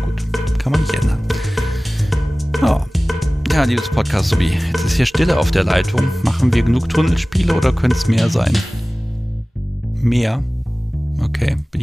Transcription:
0.00 0.58 A1 loud
0.19 shaker medium
0.34 cross-stick loud
0.34 shaker medium
0.47 kick medium
0.47 shaker medium
0.74 0.97 G1 loud
0.74 kick loud
0.74 cross-stick loud
0.74 open hi-hat medium
0.74 shaker medium
0.89 cross-stick loud
0.89 shaker medium
1.02 1.36 A1 loud
1.02 kick loud
1.02 shaker medium
1.30 kick medium
1.30 cross-stick loud
1.30 shaker medium
1.44 mid tom loud
1.44 shaker medium
1.57 1.80 B1 loud
1.57 cross-stick loud
1.57 shaker medium
1.85 2.07 A1 medium
1.85 open hi-hat medium
1.85 shaker medium
1.99 mid tom loud
1.99 shaker medium
2.12 2.78 D2 loud
2.12 kick loud
2.12 cross-stick medium
2.12 shaker medium
2.40 shaker medium
2.54 cross-stick loud
2.54 shaker medium
2.67 kick medium
2.67 shaker medium
2.95 3.18 E2 loud
2.95 kick loud
2.95 open hi-hat medium
2.95 shaker medium
3.09 cross-stick loud
3.09 shaker medium
3.22 3.57 D2 loud
3.22 kick loud
3.22 shaker medium
3.50 kick medium
3.50 cross-stick loud
3.50 shaker medium
3.64 mid tom loud
3.64 shaker medium
3.78 cross-stick loud
3.78 shaker medium
3.92 4.14 D2 medium
4.05 open hi-hat medium
4.05 shaker medium
4.19 4.30 D2 medium
4.19 mid tom loud
4.19 shaker medium
4.33 4.98 E2 loud
4.33 kick loud
4.33 cross-stick loud
4.33 shaker medium
4.60 shaker medium
4.74 cross-stick loud
4.74 shaker medium
4.87 kick medium
4.87 shaker medium
5.15 5.38 D2 loud
5.15 kick loud
5.15 cross-stick loud
5.15 open hi-hat medium
5.15 shaker medium
5.29 cross-stick loud
5.29 shaker medium
5.42 5.77 E2 loud
5.42 kick loud
5.42 shaker medium
5.70 kick loud
5.70 cross-stick loud
5.70 shaker medium
5.84 mid tom loud
5.84 shaker medium
5.98 6.20 F#2 loud
5.98 cross-stick loud
5.98 shaker medium
6.25 6.48 E2 medium
6.25 open hi-hat medium
6.25 shaker medium
6.39 mid tom medium
6.39 shaker medium
6.53 7.19 E2 loud
6.53 kick loud
6.53 cross-stick medium
6.53 shaker medium
6.80 shaker medium
6.95 cross-stick loud
6.95 shaker medium
7.08 kick medium
7.08 shaker medium
7.35 7.58 F#2 loud
7.35 kick loud
7.35 open hi-hat medium
7.35 shaker medium
7.49 cross-stick loud
7.49 shaker medium
7.62 7.97 E2 loud
7.62 kick loud
7.62 shaker medium
7.90 kick medium
7.90 cross-stick loud
7.90 shaker medium
8.04 mid tom loud
8.04 shaker medium
8.18 8.40 E3 loud
8.18 snare medium
8.18 shaker medium
8.36 mid tom medium
8.45 8.57 E2 medium
8.45 open hi-hat medium
8.45 shaker medium
8.55 snare loud
8.59 shaker medium
8.73 9.39 A1 loud
9.55 9.78 G1 medium
9.83 10.17 A1 loud
10.38 10.61 B1 medium
10.66 10.88 A1 medium
10.93 11.59 D2 loud
11.76 11.79 E2 medium

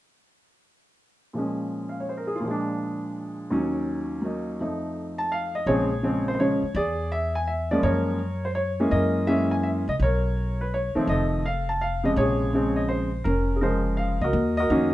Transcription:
1.33 2.39 A#2 soft
1.33 2.42 F3 soft
1.33 2.44 G#3 soft
1.39 2.45 C#4 soft
1.89 2.00 F5 soft
2.00 2.11 C#5 soft
2.09 2.24 C5 soft
2.17 2.31 A#4 soft
2.27 2.37 G#4 soft
2.36 2.47 F4 soft
2.40 3.50 A#2 medium
2.40 3.51 F3 soft
2.47 3.53 G#3 soft
2.47 3.55 D4 medium
3.50 4.59 D#2 medium
3.50 4.59 D#3 medium
3.50 4.20 F#3 soft
3.50 4.60 C#4 medium
4.22 4.58 F#3 soft
4.22 4.59 A#3 soft
4.22 4.60 D#4 soft
4.60 5.68 F2 soft
4.60 5.67 F3 soft
4.60 5.68 A3 soft
4.60 5.69 D#4 medium
5.18 5.31 A5 medium
5.32 5.53 F5 medium
5.55 5.68 D#5 medium
5.66 6.59 A#1 medium
5.66 5.89 C#3 medium
5.66 5.89 F3 medium
5.66 5.89 G#3 soft
5.66 5.89 C4 medium
5.66 6.23 G#4 medium
5.66 6.23 C#5 medium
6.03 6.38 C#3 medium
6.03 6.38 F3 soft
6.03 6.39 G#3 medium
6.03 6.39 C4 medium
6.28 6.33 C5 medium
6.35 6.40 C5 medium
6.40 6.61 C#3 soft
6.40 6.61 F3 soft
6.40 6.61 G#3 soft
6.40 6.61 C#4 soft
6.40 6.77 C#5 medium
6.63 muted upright bass stroke soft
6.75 7.79 E2 medium
6.75 7.32 G#4 medium
6.75 7.13 D5 medium
7.12 7.34 E5 medium
7.35 7.48 G#5 medium
7.47 7.72 E5 medium
7.71 8.17 F3 medium
7.71 8.18 G#3 medium
7.71 8.18 A#3 medium
7.71 8.18 C#4 medium
7.71 7.84 D5 medium
7.83 8.88 F#2 medium
7.83 8.40 A#4 medium
7.83 8.45 C#5 medium
8.45 8.50 C5 medium
8.55 8.93 C#5 medium
8.80 9.26 E3 medium
8.80 9.26 G#3 medium
8.80 9.26 A#3 medium
8.80 9.26 C#4 medium
8.91 9.84 F#2 medium
8.91 9.48 A#4 medium
8.91 9.25 D#5 medium
9.27 9.83 E3 medium
9.27 9.83 G#3 medium
9.27 9.83 A#3 medium
9.27 9.83 C#4 medium
9.27 9.52 E5 medium
9.51 9.63 G#5 medium
9.63 9.69 E5 medium
9.88 9.99 C2 medium
9.88 9.94 D#5 medium
10.00 10.92 B1 medium
10.00 10.63 C#5 medium
10.04 10.58 A#4 medium
10.61 10.74 B4 medium
10.74 11.10 C#5 medium
10.95 11.42 D#3 medium
10.95 11.42 F3 medium
10.95 11.42 A3 medium
10.95 11.43 C4 medium
10.95 muted upright bass stroke soft
11.07 12.12 F1 medium
11.07 11.46 D#5 medium
11.11 11.66 A4 medium
11.46 11.69 F5 medium
11.69 11.82 A5 medium
11.81 12.05 F5 medium
12.04 12.51 C3 medium
12.04 12.50 C#3 medium
12.04 12.51 F3 medium
12.04 12.51 G#3 medium
12.04 12.10 D#5 medium
12.16 13.21 A#1 medium
12.16 12.74 G#4 medium
12.16 12.79 C#5 medium
12.53 13.08 C#3 medium
12.53 13.09 F3 soft
12.53 13.09 G#3 medium
12.53 13.09 C4 medium
12.76 12.88 D#5 medium
12.89 13.26 C5 medium
13.24 14.17 F1 medium
13.24 13.62 C#4 medium
13.24 13.57 A#4 medium
13.56 13.61 G#4 soft
13.61 14.16 C#3 medium
13.61 14.17 F3 medium
13.61 14.17 G#3 medium
13.61 14.18 C#4 soft
13.61 14.17 A#4 medium
13.61 14.17 C5 medium
13.97 14.22 F5 medium
14.21 14.32 C#2 medium
14.21 14.59 F#4 medium
14.21 14.58 A#4 medium
14.21 14.55 D#5 medium
14.33 14.68 D#2 medium
14.57 14.69 F#4 medium
14.57 14.93 A#4 medium
14.57 14.93 D#5 medium
14.70 14.93 F2 medium
14.70 14.93 D#3 medium
14.70 14.93 A#3 medium
14.70 14.93 C#4 medium
14.70 14.93 F#4 medium

